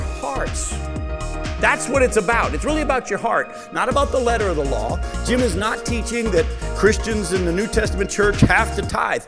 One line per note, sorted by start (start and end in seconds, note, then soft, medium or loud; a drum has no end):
0.00 0.14 D#3 medium
0.00 0.14 F4 medium
0.00 0.14 G4 medium
0.00 0.14 A#4 medium
0.00 0.14 D#5 loud
0.00 3.92 D#5 medium
0.00 3.92 D#6 medium
0.22 open hi-hat loud
0.35 0.67 D#1 loud
0.35 0.51 D#3 medium
0.35 0.51 F4 medium
0.35 0.51 G4 medium
0.35 0.51 A#4 medium
0.35 0.51 D#5 loud
0.35 closed hi-hat medium
0.35 high woodblock medium
0.47 kick loud
0.47 clap loud
0.47 closed hi-hat medium
0.71 1.16 C#2 medium
0.71 1.06 D#3 medium
0.71 1.06 F4 medium
0.71 1.06 G4 medium
0.71 1.06 A#4 medium
0.71 1.06 F5 medium
0.71 open hi-hat medium
0.85 closed hi-hat medium
0.96 kick loud
0.96 closed hi-hat medium
1.09 1.31 D#3 medium
1.09 1.31 F4 medium
1.09 1.31 G4 medium
1.09 1.31 A#4 medium
1.09 1.31 D#5 loud
1.21 1.53 D#1 medium
1.21 open hi-hat loud
1.21 high woodblock medium
1.34 1.49 D#3 medium
1.34 1.49 F4 medium
1.34 1.49 G4 medium
1.34 1.49 A#4 medium
1.34 1.49 D#5 medium
1.34 closed hi-hat medium
1.45 kick loud
1.45 clap loud
1.45 closed hi-hat medium
1.58 1.67 A#1 loud
1.58 1.92 D#3 medium
1.58 1.92 F4 medium
1.58 1.92 G4 medium
1.58 1.92 A#4 medium
1.58 1.92 D#5 loud
1.70 open hi-hat medium
1.83 closed hi-hat medium
1.94 2.04 G#1 loud
1.94 2.11 G#3 medium
1.94 2.11 F#4 medium
1.94 2.11 G#4 medium
1.94 2.11 C#5 medium
1.94 2.11 D#5 loud
1.94 kick loud
1.94 closed hi-hat medium
2.07 clap soft
2.19 open hi-hat loud
2.32 2.63 G#1 loud
2.32 2.48 G#3 medium
2.32 2.48 F#4 medium
2.32 2.48 G#4 medium
2.32 2.48 C#5 medium
2.32 2.48 D#5 loud
2.32 closed hi-hat medium
2.32 high woodblock medium
2.43 kick loud
2.43 clap loud
2.43 closed hi-hat medium
2.68 2.93 F#1 medium
2.68 2.93 G#3 medium
2.68 2.93 F#4 medium
2.68 2.93 G#4 medium
2.68 2.93 C#5 medium
2.68 2.93 F5 medium
2.68 open hi-hat medium
2.82 closed hi-hat medium
2.93 swell medium
3.91 4.01 A#1 loud
3.91 4.08 A#3 medium
3.91 4.08 F4 medium
3.91 4.08 G#4 medium
3.91 4.08 A#4 medium
3.91 4.08 C#5 loud
3.91 8.89 F5 medium
3.91 8.89 F6 medium
3.91 kick loud
3.91 closed hi-hat loud
3.91 crash loud
3.91 sub drop medium
3.91 cabasa medium
4.05 closed hi-hat soft
4.05 cabasa soft
4.16 open hi-hat loud
4.29 4.60 A#1 loud
4.29 4.45 A#3 medium
4.29 4.45 F4 medium
4.29 4.45 G#4 medium
4.29 4.45 A#4 medium
4.29 4.45 C#5 loud
4.29 closed hi-hat soft
4.29 cabasa medium
4.29 high woodblock medium
4.40 kick loud
4.40 clap loud
4.40 closed hi-hat loud
4.40 cabasa medium
4.54 closed hi-hat soft
4.54 cabasa soft
4.65 5.09 G#1 medium
4.65 5.00 A#3 medium
4.65 5.00 F4 medium
4.65 5.00 G#4 medium
4.65 5.00 A#4 medium
4.65 5.00 D#5 medium
4.65 open hi-hat loud
4.78 closed hi-hat soft
4.78 cabasa medium
4.89 kick loud
4.89 closed hi-hat medium
4.89 cabasa medium
5.03 5.24 A#3 medium
5.03 5.24 F4 medium
5.03 5.24 G#4 medium
5.03 5.24 A#4 medium
5.03 5.24 C#5 loud
5.03 closed hi-hat soft
5.03 cabasa soft
5.14 5.46 A#1 medium
5.14 open hi-hat loud
5.14 high woodblock medium
5.27 5.36 A#3 medium
5.27 5.36 F4 medium
5.27 5.36 G#4 medium
5.27 5.36 A#4 medium
5.27 5.36 C#5 loud
5.27 closed hi-hat soft
5.27 cabasa medium
5.38 5.85 A#3 medium
5.38 5.85 F4 medium
5.38 5.85 G#4 medium
5.38 5.85 A#4 medium
5.38 5.85 D#5 medium
5.38 kick loud
5.38 clap loud
5.38 closed hi-hat loud
5.38 cabasa medium
5.52 5.60 F2 loud
5.52 closed hi-hat soft
5.52 cabasa soft
5.63 open hi-hat medium
5.77 closed hi-hat soft
5.77 cabasa medium
5.88 5.98 A#1 loud
5.88 6.05 A#3 medium
5.88 6.05 F4 medium
5.88 6.05 G#4 medium
5.88 6.05 A#4 medium
5.88 6.05 C#5 loud
5.88 kick loud
5.88 closed hi-hat medium
5.88 cabasa medium
6.01 closed hi-hat soft
6.01 cabasa soft
6.13 open hi-hat loud
6.26 6.57 A#1 loud
6.26 6.41 A#3 medium
6.26 6.41 F4 medium
6.26 6.41 G#4 medium
6.26 6.41 A#4 medium
6.26 6.41 C#5 loud
6.26 closed hi-hat soft
6.26 cabasa medium
6.26 high woodblock medium
6.37 kick loud
6.37 clap loud
6.37 closed hi-hat medium
6.37 cabasa medium
6.50 closed hi-hat soft
6.50 cabasa soft
6.62 7.06 G#1 medium
6.62 6.96 A#3 medium
6.62 6.96 F4 medium
6.62 6.96 G#4 medium
6.62 6.96 A#4 medium
6.62 6.96 D#5 medium
6.62 open hi-hat loud
6.75 closed hi-hat soft
6.75 cabasa medium
6.86 kick loud
6.86 closed hi-hat loud
6.86 cabasa medium
7.00 7.21 A#3 medium
7.00 7.21 F4 medium
7.00 7.21 G#4 medium
7.00 7.21 A#4 medium
7.00 7.21 C#5 loud
7.00 closed hi-hat soft
7.00 cabasa soft
7.00 high woodblock medium
7.11 7.21 A#1 medium
7.11 kick medium
7.11 open hi-hat loud
7.24 7.33 A#3 medium
7.24 7.33 F4 medium
7.24 7.33 G#4 medium
7.24 7.33 A#4 medium
7.24 7.33 C#5 loud
7.24 closed hi-hat soft
7.24 cabasa medium
7.35 7.82 A#3 medium
7.35 7.82 F4 medium
7.35 7.82 G#4 medium
7.35 7.82 A#4 medium
7.35 7.82 D#5 medium
7.35 kick loud
7.35 clap loud
7.35 closed hi-hat loud
7.35 cabasa medium
7.49 closed hi-hat soft
7.49 cabasa soft
7.60 open hi-hat medium
7.73 7.82 A#1 medium
7.73 closed hi-hat soft
7.73 cabasa medium
7.84 7.94 D#1 loud
7.84 8.01 D#3 medium
7.84 8.01 F4 medium
7.84 8.01 G4 medium
7.84 8.01 A#4 medium
7.84 8.01 D#5 loud
7.84 kick loud
7.84 closed hi-hat medium
7.84 cabasa medium
7.98 closed hi-hat soft
7.98 cabasa soft
8.09 open hi-hat loud
8.22 8.54 D#1 loud
8.22 8.38 D#3 medium
8.22 8.38 F4 medium
8.22 8.38 G4 medium
8.22 8.38 A#4 medium
8.22 8.38 D#5 loud
8.22 closed hi-hat soft
8.22 cabasa medium
8.22 high woodblock medium
8.33 kick loud
8.33 clap loud
8.33 closed hi-hat medium
8.33 cabasa medium
8.47 closed hi-hat soft
8.47 cabasa soft
8.58 8.89 C#2 medium
8.58 8.89 D#3 medium
8.58 8.89 F4 medium
8.58 8.89 G4 medium
8.58 8.89 A#4 medium
8.58 8.89 F5 medium
8.58 open hi-hat loud
8.72 closed hi-hat soft
8.72 cabasa medium
8.83 kick loud
8.83 closed hi-hat medium
8.83 cabasa medium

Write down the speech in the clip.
hearts. That's what it's about. It's really about your heart, not about the letter of the law. Jim is not teaching that Christians in the New Testament church have to tithe.